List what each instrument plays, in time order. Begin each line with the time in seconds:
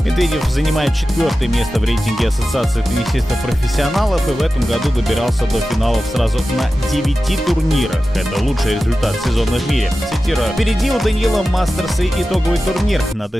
Already playing: analog synth pad C3 D#3 G3 D#4 G4
0.10 synth pluck D#5 G5, grand piano G5, closed hi-hat
0.21 analog synth bass G1, open hi-hat, ride
0.32 synth pluck C5 D#5, grand piano D#5, closed hi-hat
0.43 analog synth bass C2, kick, clap, closed hi-hat
0.54 closed hi-hat
0.65 analog synth bass G1, synth pluck D#4 C5, grand piano C5, open hi-hat, ride
0.76 closed hi-hat
0.87 analog synth pad A#2 G#3 D#4 G#4, synth pluck F5 G#5, grand piano G#5, kick, closed hi-hat
0.98 closed hi-hat
1.09 analog synth bass G#1, open hi-hat, ride, high conga
1.20 synth pluck F5 G#5, grand piano G#5, closed hi-hat, high conga
1.31 kick, clap, closed hi-hat
1.42 analog synth bass G#1, closed hi-hat, high conga
1.53 analog synth bass G#1, synth pluck G5 A#5, grand piano A#5, open hi-hat, ride
1.64 closed hi-hat
1.75 kick, closed hi-hat
1.86 synth pluck G#5 C6, grand piano C6, closed hi-hat
1.97 analog synth bass G#2, open hi-hat, ride
2.08 synth pluck A#5 C#6, grand piano C#6, closed hi-hat
2.19 analog synth bass G#1, kick, clap, closed hi-hat
2.30 closed hi-hat
2.41 analog synth bass D#2, synth pluck C6 D#6, grand piano D#6, open hi-hat, ride
2.53 closed hi-hat
2.63 analog synth pad C#3 F3 F4, synth pluck C#5 F5, grand piano F5, kick, closed hi-hat
2.75 closed hi-hat
2.86 analog synth bass C#2, open hi-hat, ride, high conga
2.96 synth pluck C#5 F5, grand piano F5, closed hi-hat
3.08 kick, clap, closed hi-hat
3.19 analog synth bass C#2, closed hi-hat
3.30 analog synth bass C#2, synth pluck F5 G#5, grand piano G#5, open hi-hat, ride
3.41 closed hi-hat
3.52 kick, closed hi-hat
3.63 synth pluck F5 G#5, grand piano G#5, closed hi-hat
3.74 analog synth bass G#1, open hi-hat, ride
3.85 synth pluck C#5 F5, grand piano F5, closed hi-hat
3.96 analog synth bass C#2, kick, clap, closed hi-hat
4.07 closed hi-hat
4.18 analog synth bass G#1, synth pluck F4 C#5, grand piano C#5, open hi-hat, ride
4.29 closed hi-hat
4.40 analog synth pad C3 G3 A#3 G4, synth pluck C5 D#5, grand piano D#5, kick, closed hi-hat
4.51 closed hi-hat
4.62 analog synth bass D#2, open hi-hat, ride, high conga
4.73 synth pluck C5 D#5, grand piano D#5, closed hi-hat, high conga
4.84 kick, clap, closed hi-hat
4.95 analog synth bass D#2, closed hi-hat
5.06 analog synth bass D#2, synth pluck C5 F5, grand piano F5, open hi-hat, ride
5.17 closed hi-hat
5.28 kick, closed hi-hat
5.39 synth pluck D#5 G5, grand piano G5, closed hi-hat
5.50 analog synth bass D#1, open hi-hat, ride
5.61 synth pluck C5 D#5, grand piano D#5, closed hi-hat
5.72 analog synth bass D#2, kick, clap, closed hi-hat
5.83 closed hi-hat
5.94 analog synth bass A#1, synth pluck D#4 C5, grand piano C5, open hi-hat, ride
6.05 closed hi-hat
6.16 analog synth pad C3 D#3 G3, synth pluck D#4 C5, grand piano C5, kick, closed hi-hat
6.27 closed hi-hat
6.38 analog synth bass C2, open hi-hat, ride, high conga
6.49 synth pluck D#4 C5, grand piano C5, closed hi-hat
6.60 kick, clap, closed hi-hat
6.71 analog synth bass C2, closed hi-hat
6.82 analog synth bass C2, synth pluck D#4 C5, grand piano C5, open hi-hat, ride
6.94 closed hi-hat
7.05 kick, closed hi-hat
7.16 synth pluck C5 D#5, grand piano D#5, closed hi-hat
7.27 analog synth bass G1, open hi-hat, ride
7.38 synth pluck D#4 C5, grand piano C5, closed hi-hat
7.49 analog synth bass C2, kick, clap, closed hi-hat
7.60 closed hi-hat
7.71 analog synth bass G1, synth pluck C4 G#4, grand piano G#4, open hi-hat, ride
7.82 closed hi-hat
7.93 analog synth pad A#2 D#3 G#3 G#4, synth pluck C5 D#5, grand piano D#5, kick, closed hi-hat
8.04 closed hi-hat
8.15 analog synth bass G#1, open hi-hat, ride, high conga
8.26 synth pluck C5 D#5, grand piano D#5, closed hi-hat, high conga
8.37 kick, clap, closed hi-hat
8.48 analog synth bass G#1, closed hi-hat
8.59 analog synth bass G#1, synth pluck G#4 F5, grand piano F5, clap, open hi-hat, ride
8.70 closed hi-hat
8.81 kick, closed hi-hat
8.92 synth pluck C5 D#5, grand piano D#5, closed hi-hat
9.03 analog synth bass G#2, open hi-hat, ride
9.14 synth pluck G#4 C5, grand piano C5, closed hi-hat
9.25 analog synth bass G#1, kick, snare, clap, closed hi-hat
9.36 snare, closed hi-hat
9.47 analog synth bass D#2, synth pluck F4 G#4, grand piano G#4, open hi-hat, ride
9.58 snare, closed hi-hat
9.69 analog synth pad C#3 F3 F4, synth arpeggio sound C#4, synth pluck C#5 F5, grand piano F5, violin section F5, kick, closed hi-hat, crash
9.80 closed hi-hat
9.91 analog synth bass C#2, synth arpeggio sound C4, open hi-hat, ride, high conga
10.02 synth pluck C#5 F5, synth arpeggio sound C#5, grand piano F5, closed hi-hat
10.13 violin section D#5, kick, clap, closed hi-hat
10.24 analog synth bass C#2, synth arpeggio sound G#3, closed hi-hat
10.35 analog synth bass C#2, synth arpeggio sound F4, synth pluck F5 G#5, grand piano G#5, open hi-hat, ride
10.46 synth arpeggio sound G#3, closed hi-hat
10.57 synth arpeggio sound C#4, kick, closed hi-hat
10.68 synth arpeggio sound C#3, synth pluck F5 G#5, grand piano G#5, closed hi-hat
10.80 analog synth bass G#1, synth arpeggio sound C4, open hi-hat, ride
10.90 synth pluck C#5 F5, synth arpeggio sound C#5, grand piano F5, closed hi-hat
11.02 analog synth bass C#2, synth arpeggio sound C4, violin section F5, kick, clap, closed hi-hat
11.13 synth arpeggio sound F4, closed hi-hat
11.23 analog synth bass G#1, synth pluck F4 C#5, grand piano C#5, open hi-hat, ride
11.35 synth arpeggio sound G#3, closed hi-hat
11.46 analog synth pad C3 G3 A#3 D#4 G4, synth arpeggio sound D#3, synth pluck C5 D#5, grand piano D#5, kick, closed hi-hat
11.57 synth arpeggio sound D#2, closed hi-hat
11.68 analog synth bass D#2, synth arpeggio sound D#3, violin section C5, open hi-hat, ride, high conga
11.79 synth arpeggio sound G3, synth pluck C5 D#5, grand piano D#5, closed hi-hat, high conga
11.90 synth arpeggio sound C3, kick, clap, closed hi-hat
12.01 analog synth bass D#2, synth arpeggio sound G3, closed hi-hat
12.12 analog synth bass D#2, synth arpeggio sound G3, synth pluck C5 F5, grand piano F5, open hi-hat, ride
12.23 closed hi-hat
12.34 synth arpeggio sound D#3, violin section F5, kick, closed hi-hat
12.45 synth arpeggio sound G3, synth pluck D#5 G5, grand piano G5, closed hi-hat
12.56 analog synth bass D#1, synth arpeggio sound F3, open hi-hat, ride
12.67 synth arpeggio sound D#4, synth pluck C5 D#5, grand piano D#5, closed hi-hat
12.78 analog synth bass D#2, synth arpeggio sound C3, violin section D#5, kick, clap, closed hi-hat
12.89 synth arpeggio sound G3, closed hi-hat
13.00 analog synth bass A#1, synth pluck D#4 C5, grand piano C5, open hi-hat, ride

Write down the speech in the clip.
Медведев занимает четвертое место в рейтинге Ассоциации теннисистов-профессионалов и в этом году добирался до финалов сразу на 9 турнирах. Это лучший результат сезона в мире. Цитирую. «Впереди у Даниила Мастерса итоговый турнир. Надо